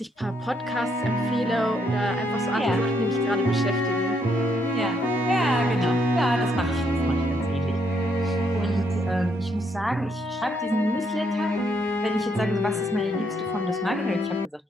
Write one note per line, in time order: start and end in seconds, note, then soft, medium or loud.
0.20 0.91 B2 soft
0.20 1.87 D#4 soft
0.62 1.43 B3 soft
1.01 1.76 B2 soft
1.01 1.46 G#3 soft
1.44 1.89 F#3 soft
1.44 2.26 B3 soft
1.86 2.56 B2 soft
1.86 2.29 B3 soft
1.86 2.66 G#4 medium
2.27 2.69 G#3 soft
2.27 2.67 B3 soft
2.65 3.34 A#2 soft
2.65 3.08 A#3 soft
2.65 3.46 G4 soft
2.69 3.07 C#4 soft
3.07 3.48 B3 soft
3.07 3.84 C#4 soft
3.45 4.12 A#2 medium
3.45 4.24 C#4 soft
3.45 4.23 F#4 medium
3.85 4.61 C#4 soft
4.24 4.90 A#2 soft
4.24 4.65 A#3 soft
4.24 5.03 E4 medium
4.63 5.03 C#4 soft
4.63 5.01 C#4 soft
5.01 6.60 B2 soft
5.01 6.59 B3 soft
5.01 5.76 D#4 soft
5.01 5.42 F#4 soft
5.40 5.79 G#4 medium
5.79 6.60 D#4 soft
5.79 6.57 F#4 soft
6.58 7.42 E2 soft
6.58 6.99 C#4 soft
6.58 7.42 C#4 soft
6.58 7.42 E4 soft
6.99 7.41 B3 soft
7.40 9.70 F#2 soft
7.40 9.49 A#3 soft
7.40 9.70 A#3 soft
7.40 9.07 C#4 soft
9.90 10.55 B2 soft
9.90 11.57 D#4 soft
10.72 12.36 G#3 soft
10.72 11.36 B3 soft
11.55 12.17 B3 soft
11.55 12.37 G#4 medium
12.35 12.99 A#2 soft
12.35 12.76 G3 soft
12.35 13.15 G4 soft
12.74 13.90 E3 soft
13.14 13.73 C#4 soft
13.14 13.92 F#4 soft
13.91 14.29 G3 soft
13.91 14.45 C#4 soft
13.91 14.45 E4 medium
14.29 14.45 G3 soft